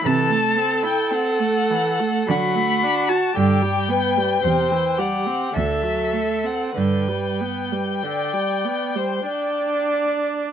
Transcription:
<<
  \new Staff \with { instrumentName = "Violin" } { \time 3/4 \key g \major \tempo 4 = 52 a''8. g''16 fis''4 b''8. a''16 | g''4. fis''8 e''8. fis''16 | g''2~ g''8 r8 | }
  \new Staff \with { instrumentName = "Violin" } { \time 3/4 \key g \major a'2 fis'4 | g'8 b'8 c''8 g'8 a'4 | b'4 d''8. c''16 d''4 | }
  \new Staff \with { instrumentName = "Viola" } { \clef bass \time 3/4 \key g \major e16 a16 c'16 e'16 c'16 a16 e16 a16 fis16 a16 d'16 fis'16 | d16 g16 b16 g16 c16 e16 g16 c'16 d16 fis16 a16 c'16 | d16 g16 b16 g16 d16 g16 b16 g16 d'4 | }
  \new Staff \with { instrumentName = "Cello" } { \clef bass \time 3/4 \key g \major c4 r4 d4 | g,4 e,4 d,4 | g,4 r2 | }
>>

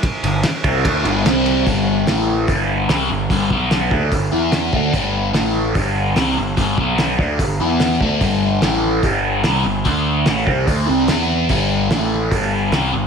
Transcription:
<<
  \new Staff \with { instrumentName = "Overdriven electric guitar" } { \clef bass \time 4/4 \key g \major \tempo 4 = 146 r8 <g, d>8 r8 <c g c'>8 <d a d'>8 <g, d g>8 <c g c'>4 | <g, d g>4 <a, e a>4 <g, d g>4 <c g c'>8 <g, d>8 | <g, d g>8 <b, fis b>4 <d a d'>8 <g, d>8 <e b e'>4 <d a d'>8 | <g, d g>4 <a, e a>4 <g, d g>4 <c g c'>8 <g, d>8 |
<g, d g>8 <b, fis b>4 <d a d'>8 <g, d>8 <e b e'>4 <d a d'>8 | <g, d g>4 <a, e a>4 <g, d g>4 <c g c'>8 <g, d>8 | <d a d'>4 <a, e a>8 <c g c'>8 <d a d'>8 <c g c'>8 <e b e'>4 | <g, d g>4 <a, e a>4 <g, d g>4 <c g c'>8 <g, d>8 | }
  \new Staff \with { instrumentName = "Picked electric bass" } { \clef bass \time 4/4 \key g \major r8 g,,8 r8 c,8 d,8 g,,8 c,4 | g,,4 a,,4 g,,4 c,8 g,,8 | g,,8 b,,4 d,8 g,,8 e,4 d,8 | g,,4 a,,4 g,,4 c,8 g,,8 |
g,,8 b,,4 d,8 g,,8 e,4 d,8 | g,,4 a,,4 g,,4 c,8 g,,8 | d,4 a,,8 c,8 d,8 c,8 e,4 | g,,4 a,,4 g,,4 c,8 g,,8 | }
  \new DrumStaff \with { instrumentName = "Drums" } \drummode { \time 4/4 <bd cymr>8 cymr8 <cymr sn>8 <bd cymr>8 <bd cymr>8 cymr8 <cymr sn>8 cymr8 | <hho bd>4 <hho sn>4 <hho bd>4 <hho sn>4 | <hho bd>8 bd8 <hho sn>8 bd8 <hho bd>4 <hho sn>8 bd8 | <hho bd>4 <hho sn>4 <hho bd>4 <hho sn>4 |
<hho bd>8 bd8 <hho sn>8 bd8 <hho bd>4 <hho sn>8 bd8 | <hho bd>4 <hho sn>4 <hho bd>4 <hho sn>4 | <hho bd>4 <hho sn>8 bd8 <hho bd>4 <hho sn>4 | <hho bd>4 <hho sn>4 <hho bd>4 <hho sn>4 | }
>>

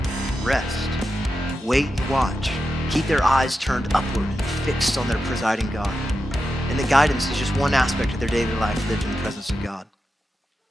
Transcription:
<<
  \new Staff \with { instrumentName = "Distorted electric guitar" } { \clef bass \time 4/4 \key c \minor \tempo 4 = 124 <c, g, c>8 <c, g,>8 <ees, bes, ees>4 <aes, ees aes>8 <f, c f>8 r8 <c, g,>8 | <c, g, c>8 <c, g,>8 <ees, bes, ees>4 <aes, ees aes>8 <f, c f>8 r8 <c, g,>8 | <c, g, c>8 <c, g,>8 <ees, bes, ees>4 <aes, ees aes>8 <f, c f>8 r8 <c, g,>8 | <c, g, c>8 <c, g,>8 <ees, bes, ees>4 <aes, ees aes>8 <f, c f>8 <g, d g>4 |
<c, g, c>8 <c, g,>8 <ees, bes, ees>4 <aes, ees aes>8 <f, c f>8 r8 <c, g,>8 | }
  \new Staff \with { instrumentName = "Distorted electric guitar" } { \clef bass \time 4/4 \key c \minor <c, g, c>8 <c, g,>8 <ees, bes, ees>4 <aes, ees aes>8 <f, c f>8 r8 <c, g,>8 | <c, g, c>8 <c, g,>8 <ees, bes, ees>4 <aes, ees aes>8 <f, c f>8 r8 <c, g,>8 | <c, g, c>8 <c, g,>8 <ees, bes, ees>4 <aes, ees aes>8 <f, c f>8 r8 <c, g,>8 | <c, g, c>8 <c, g,>8 <ees, bes, ees>4 <aes, ees aes>8 <f, c f>8 <g, d g>4 |
<c, g, c>8 <c, g,>8 <ees, bes, ees>4 <aes, ees aes>8 <f, c f>8 r8 <c, g,>8 | }
  \new Staff \with { instrumentName = "Fingered electric bass" } { \clef bass \time 4/4 \key c \minor c,,8 c,,8 ees,,4 aes,,8 f,,8 r8 c,,8 | c,,8 c,,8 ees,,4 aes,,8 f,,8 r8 c,,8 | c,,8 c,,8 ees,,4 aes,,8 f,,8 r8 c,,8 | c,,8 c,,8 ees,,4 aes,,8 f,,8 g,,4 |
c,,8 c,,8 ees,,4 aes,,8 f,,8 r8 c,,8 | }
  \new DrumStaff \with { instrumentName = "Drums" } \drummode { \time 4/4 <cymc bd>8 bd8 <cymc bd>4 <cymc sn>8 bd8 cymc8 bd8 | <cymc bd>8 bd8 <cymc bd>4 <cymc sn>8 bd8 cymc8 bd8 | <cymc bd>8 bd8 <cymc bd>4 <cymc sn>8 bd8 cymc8 bd8 | <cymc bd>8 bd8 <cymc bd>4 <cymc sn>8 bd8 sn8 toml16 tomfh16 |
<cymc bd>8 bd8 <cymc bd>4 <cymc sn>8 bd8 cymc8 bd8 | }
>>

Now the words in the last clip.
rest, wait and watch, keep their eyes turned upward and fixed on their presiding God and that guidance is just one aspect of their daily life lived in the presence of God.